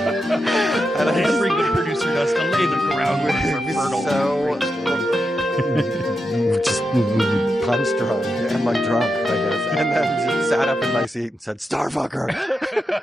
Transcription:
Already playing: lead electric guitar D5
0.08 twelve-string acoustic guitar G3 A#3 G4 A4
0.21 twelve-string acoustic guitar D#3 F3 A#3 F4 G4
0.48 lead electric guitar D#5
0.73 twelve-string acoustic guitar F3 A#3 F4 G4, lead electric guitar C5
0.85 twelve-string acoustic guitar A#3 F4 G4
0.97 twelve-string acoustic guitar D#3 F3 A#3 F4 G4
1.23 twelve-string acoustic guitar F3 A#3 F4 G4, lead electric guitar A#4
1.36 twelve-string acoustic guitar A#3 F4 G4
1.50 lead electric guitar A4
1.61 twelve-string acoustic guitar A#3 F4 G4
1.75 twelve-string acoustic guitar F3 A#3 F4 G4
1.88 twelve-string acoustic guitar A#3 F4 G4
2.01 twelve-string acoustic guitar D#3 F3 A#3 F4 G4, lead electric guitar A#4
2.14 twelve-string acoustic guitar A#3 F4 G4
2.36 lead electric guitar C5
2.52 twelve-string acoustic guitar C3 D#3 G3 C4 D4 G4, lead electric guitar D#5
2.79 twelve-string acoustic guitar G3 C4 D4 G4
2.91 twelve-string acoustic guitar G3 C4 D4 G4, lead electric guitar F5
3.05 twelve-string acoustic guitar C3 D#3 G3 C4 D4 G4
3.29 twelve-string acoustic guitar G3 C4 D4 G4, lead electric guitar G5
3.44 twelve-string acoustic guitar G3 C4 D4 G4
3.70 twelve-string acoustic guitar G3 C4 D4 G4
3.83 twelve-string acoustic guitar G3 C4 D4 G4
3.96 twelve-string acoustic guitar G3 C4 D4 G4
4.09 twelve-string acoustic guitar C3 D#3 G3 C4 D4 G4
4.23 twelve-string acoustic guitar G3 C4 D4 G4
4.61 twelve-string acoustic guitar F3 C4 F4 A#4, lead electric guitar C5
4.87 twelve-string acoustic guitar F3 C4 F4 A#4, lead electric guitar A#4
4.99 twelve-string acoustic guitar C4 F4 A#4
5.12 twelve-string acoustic guitar F3 C4 F4 A#4, lead electric guitar C5
5.38 twelve-string acoustic guitar F3 C4 F4 A#4, lead electric guitar C5
5.52 twelve-string acoustic guitar C4 F4 A#4
5.78 twelve-string acoustic guitar C4 F4 A#4
5.91 twelve-string acoustic guitar F3 C4 F4 A#4
6.04 twelve-string acoustic guitar C4 F4 A#4
6.16 twelve-string acoustic guitar F3 C4 F4 A#4
6.30 twelve-string acoustic guitar C4 F4 A#4
6.68 twelve-string acoustic guitar G2 D3 G3 A#3 G4 A4, lead electric guitar C5
6.94 twelve-string acoustic guitar G3 A#3 G4 A4
7.07 twelve-string acoustic guitar G3 A#3 G4 A4
7.20 twelve-string acoustic guitar G2 D3 G3 A#3 G4 A4, lead electric guitar A#4
7.47 twelve-string acoustic guitar G3 A#3 G4 A4
7.59 twelve-string acoustic guitar G3 A#3 G4 A4
7.73 lead electric guitar C5
7.85 twelve-string acoustic guitar G3 A#3 G4 A4
7.99 twelve-string acoustic guitar G3 A#3 G4 A4
8.10 twelve-string acoustic guitar G3 A#3 G4 A4
8.22 twelve-string acoustic guitar G2 D3 G3 A#3 G4 A4
8.36 twelve-string acoustic guitar G3 A#3 G4 A4
8.48 twelve-string acoustic guitar D#3 F3 A#3 F4 G4
8.75 lead electric guitar D#5
9.00 twelve-string acoustic guitar F3 A#3 F4 G4, lead electric guitar D5
9.14 twelve-string acoustic guitar A#3 F4 G4
9.25 twelve-string acoustic guitar D#3 F3 A#3 F4 G4, lead electric guitar D#5
9.52 twelve-string acoustic guitar F3 A#3 F4 G4, lead electric guitar D#5
9.67 twelve-string acoustic guitar A#3 F4 G4
9.77 lead electric guitar F5
9.93 twelve-string acoustic guitar A#3 F4 G4
10.03 twelve-string acoustic guitar F3 A#3 F4, lead electric guitar F5
10.07 twelve-string acoustic guitar G4
10.17 twelve-string acoustic guitar A#3 F4 G4
10.29 twelve-string acoustic guitar D#3 F3 A#3 F4 G4, lead electric guitar A#4
10.44 twelve-string acoustic guitar A#3 G4
10.64 lead electric guitar C5
10.82 twelve-string acoustic guitar C3 D#3 G3 C4 D4 G4, lead electric guitar D#5

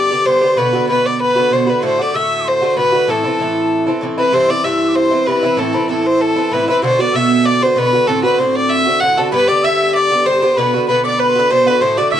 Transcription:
Already playing: bouzouki G2 D3 B3, fiddle D5, tin whistle D6
0.11 bouzouki D3 B3 G4
0.25 bouzouki G2 D3 B3 G4, fiddle C5, tin whistle C6
0.41 bouzouki D3 B3 G4
0.57 bouzouki B2 D3 B3 F#4, fiddle B4, tin whistle B5
0.73 bouzouki D3 B3 F#4
0.87 bouzouki B2 D3 B3 F#4, fiddle B4, tin whistle B5
1.06 fiddle D5
1.20 fiddle B4, tin whistle B5
1.35 bouzouki D3 B3 F#4
1.50 bouzouki B2 D3 B3 F#4, fiddle C5, tin whistle C6
1.62 tin whistle C6
1.66 bouzouki D3 B3 F#4, fiddle B4, tin whistle B5
1.80 bouzouki A2 D3 A3 F#4, tin whistle C6
1.85 fiddle C5
1.99 bouzouki D3 A3 F#4, fiddle D5, tin whistle D6
2.13 bouzouki A2 D3 A3 F#4, fiddle E5, tin whistle E6
2.45 fiddle C5, tin whistle C6
2.62 bouzouki D3 A3 F#4
2.76 bouzouki A2 D3 A3 F#4, fiddle B4, tin whistle B5
2.92 bouzouki D3 A3 F#4
3.07 bouzouki A2 E3 C4 E4, fiddle A4, tin whistle A5
3.24 bouzouki E3 C4 E4
3.39 bouzouki A2 E3 C4 E4
3.87 bouzouki E3 C4 E4
4.01 bouzouki A2 E3 C4 E4
4.17 bouzouki E3 C4 E4, fiddle B4, tin whistle B5
4.32 bouzouki G2 E3 C4 E4, fiddle C5, tin whistle C6
4.49 bouzouki E3 C4 E4, fiddle D5, tin whistle D6
4.64 bouzouki G2 E3 C4 E4, fiddle E5, tin whistle E6
4.88 tin whistle D6
4.95 fiddle C5, tin whistle C6
5.11 bouzouki E3 C4 E4
5.26 bouzouki G2 E3 C4 E4, fiddle B4, tin whistle B5
5.43 bouzouki E3 C4 E4
5.57 bouzouki A2 E3 C4 E4, fiddle A4, tin whistle A5
5.73 bouzouki E3 C4 E4, tin whistle B5
5.88 bouzouki A2 E3 C4 E4, fiddle A4, tin whistle A5
6.06 fiddle C5, tin whistle C6
6.21 fiddle A4, tin whistle A5
6.36 bouzouki E3 C4 E4
6.52 bouzouki A2 E3 C4 E4, fiddle B4, tin whistle B5
6.68 bouzouki E3 C4 E4, fiddle B4, tin whistle B5
6.82 bouzouki B2 D3 B3 F#4, fiddle C5, tin whistle C6
6.99 bouzouki D3 B3 F#4, fiddle D5, tin whistle D6
7.13 bouzouki B2 D3 B3 F#4, fiddle E5, tin whistle E6
7.45 fiddle D5, tin whistle D6
7.62 bouzouki D3 B3 F#4, fiddle C5, tin whistle C6
7.75 bouzouki B2 D3 B3 F#4, fiddle B4, tin whistle B5
7.93 bouzouki D3 B3 F#4
8.07 bouzouki A2 D3 C4 F#4, fiddle A4, tin whistle A5
8.23 bouzouki D3 C4 F#4, fiddle B4, tin whistle B5
8.38 bouzouki A2 D3 C4 F#4, fiddle C5, tin whistle C6
8.55 fiddle D5, tin whistle D6
8.69 fiddle E5, tin whistle E6
8.86 bouzouki D3 C4 F#4
9.00 bouzouki A2 D3 C4 F#4, fiddle F#5, tin whistle F#6
9.17 bouzouki D3 C4 F#4, fiddle A4, tin whistle A5
9.31 bouzouki G2 D3 B3 G4, mandolin B4, fiddle B4, tin whistle B5
9.47 bouzouki D3 B3 G4, fiddle D5, mandolin D5, tin whistle D6
9.63 bouzouki G2 D3 B3 G4, mandolin E5, fiddle E5, tin whistle E6
9.93 fiddle D5, mandolin D5, tin whistle D6
10.12 bouzouki D3 B3 G4
10.24 bouzouki G2 D3 B3, fiddle C5, mandolin C5, tin whistle C6
10.29 bouzouki G4
10.42 bouzouki D3 B3 G4, mandolin C5
10.55 bouzouki B2 D3 B3 F#4, fiddle B4, mandolin B4, tin whistle B5
10.74 bouzouki D3 B3 F#4
10.87 bouzouki B2 D3 B3 F#4, fiddle B4, mandolin B4, tin whistle B5
11.04 mandolin D5, fiddle D5, tin whistle D6
11.18 mandolin B4, fiddle B4, tin whistle B5
11.29 mandolin B4, tin whistle C6
11.36 bouzouki D3 B3 F#4, mandolin B4, tin whistle B5
11.50 bouzouki B2 D3 B3 F#4, mandolin C5, fiddle C5, tin whistle C6
11.66 bouzouki D3 B3 F#4, fiddle B4, mandolin B4
11.80 bouzouki A2 D3 A3 F#4, mandolin C5, fiddle C5, tin whistle C6
11.97 bouzouki D3 A3 F#4, fiddle D5, mandolin D5, tin whistle D6
12.12 bouzouki A2 D3 A3 F#4, mandolin E5, fiddle E5, tin whistle E6

